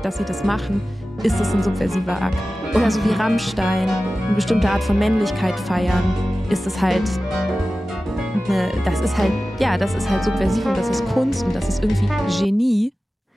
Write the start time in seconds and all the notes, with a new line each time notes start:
0.03 G#3 B3 D4 F4, muted upright bass stroke
0.15 C#2 C#3 B3 D4 F4 B4 C#5, kick, open hi-hat
0.33 C#3 D3 B3 F4
0.43 B1 C#3 B3 D4 F4, closed hi-hat
0.62 open hi-hat
0.71 G#1 C#3 B3 D4 F4, kick, open hi-hat
1.00 C#3 B3 D4 F4
1.18 snare
1.29 F#1 C#3 F#3 G#3 A#3 F4 F#4 G#4 A#4 F5, kick, crash
1.48 F#3 A#3 C#4 F4 G#4
1.58 F#3 A#3 F4 G#4, closed hi-hat
1.76 snare
1.86 C#2 F3 F#3 A#3 C#4 F4 G#4, kick, open hi-hat
2.07 G#3 C#4 F4 A#4
2.14 F#3 A#3 F4 G#4 C#5, closed hi-hat
2.32 A#3 E4 G4 C#5, kick, crash
2.43 D#2 D#3 G3 C#4 E4
2.62 E3 A#3 C#4 D#4 G4 A#4 D#5
2.72 D2 D#3 G3 C#4 E4 G4 C#5 D#5, closed hi-hat
2.90 A#3 E4 G4 C#5, open hi-hat
3.00 A#1 D#3 G3 C#4 E4, kick, open hi-hat
3.21 C#4 G4 A#4 D#5
3.29 D#3 G3 C#4 E4, closed hi-hat
3.47 snare, open hi-hat
3.58 G#1 G#2 F#3 B3 C#4 F#4 A#4 C#5, kick, open hi-hat
3.78 F#3 A#3 D#4 B4
3.86 G#2 F#3 B3 C#4 A#4 B4 C#5 F#5, closed hi-hat
3.91 F#3 B3 D#4 A#4
4.04 F#3 A#3 B3 C#4 G#4, open hi-hat
4.15 B1 G#2 F#3 B3 C#4, kick, open hi-hat
4.19 B3 F#4 A#4 C#5
4.44 G#2 F#3 B3 C#4 F#4 A#4 D#5, closed hi-hat
4.62 D4, kick, crash
4.66 G#3 F4 B4
4.72 C#2 C#3 F3 B3
4.76 D4
4.90 B3 F4 G#4 C#5, kick
5.02 C#3 F3 B3 D4, closed hi-hat
5.19 F3 B3 C#4 D4 G#4 D5, muted upright bass stroke, open hi-hat
5.23 B3 F4 G#4
5.30 G#1 C#3 F3 B3 D4, kick, open hi-hat
5.48 B3 F4 G#4 B4 C#5 D5 F5
5.56 C#3 B4, high tom
5.61 F3 B3 D4 F4 G#4 C#5
5.76 C#2, high tom
5.87 F#1 F#2 C#3 F3 A#3 C#4 F4 F#4 A#4 C#5 F5 F#5, kick, snare, crash
6.05 kick
6.16 F#2 F3 F#3 A#3 C#4 F4 A#4, closed hi-hat
6.33 open hi-hat
6.44 C#2 F#2 F3 A#3 C#4 G#4, kick, open hi-hat
6.65 F#3 C#4 F4 A#4
6.73 F#2 F3 A#3 C#4 F4 F#4 C#5, closed hi-hat
6.90 A#3 D#4 F#4 C5, snare, ride
7.02 C2 C3 F#3 A#3 D#4
7.21 C4 F#4 A#4 D5
7.30 D#2 C3 F#3 A#3 D#4 A#4 C5 D#5 F#5, closed hi-hat
7.48 A3 C4 D#4 F4 F#4 C5, open hi-hat
7.59 F2 F3 A3 D#4 F#4, kick, open hi-hat
7.87 F3 A3 D#4 F#4 A4 D#5 F5, closed hi-hat
7.97 D#2
8.05 B1 F3 G#3 A#3 C#4 D#4, open hi-hat
8.15 A#1 A#2 F3 G#3 A#3 C#4 F4 G#4 C#5, kick, open hi-hat
8.35 G#3 C#4 F4 B4
8.44 A#2 F3 G#3 C#4 F4 A#4, closed hi-hat
8.63 open hi-hat
8.73 C#2 A#2 F3 G#3 A#3 C#4 F4 G#4 C#5, kick, open hi-hat
8.91 F3 G#3 A#3 C#4 G#4
9.02 A#2 F3 G#3 B3 C#4 F4 G#4 D#5, closed hi-hat
9.19 F#3 A#3 D#4 B4, snare, ride
9.30 G#1 G#3 B3 F#4 A#4
9.50 F#3 B3 D#4 A#4
9.59 F#1 G#3 B3 F#4 A#4, closed hi-hat
9.77 G3 C4 D#4 A4, open hi-hat
9.87 F1 F2 D#3 A3 D4, kick, open hi-hat
10.05 A3 D#4 G4 A4 C5 D5 D#5 G5
10.17 F2 D#3 G3 A3 C4 D4 D#4 A4, high tom
10.34 high tom
10.45 A#1 F3 A#3 C4 D4 A4 C5, kick, crash
10.62 C4, muted upright bass stroke, snare
10.74 C2 A#3 D4 A4 C5, kick, hi-hat pedal, ride
10.85 snare
10.93 snare, ride
11.02 A#1 A3 A#3 D4 A4 C5, kick
11.23 F3
11.32 F1 A#3 D4 A4 C5, kick, hi-hat pedal, ride
11.50 ride
11.60 E1 E3 G3 B3 D4 G4, kick, ride
11.88 G1 E3 B3 D4 G4, kick, hi-hat pedal, ride
12.07 D4, ride
12.17 A1 A2 E3 G3 A3 C#4 F4, kick, ride
12.21 C#4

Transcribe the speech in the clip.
dass sie das machen, ist das ein subversiver Akt. Oder so wie Mhm. Rammstein, eine bestimmte Art von Männlichkeit feiern, ist es halt eine, das ist halt, ja, das ist halt subversiv und das ist Kunst und das ist irgendwie Genie,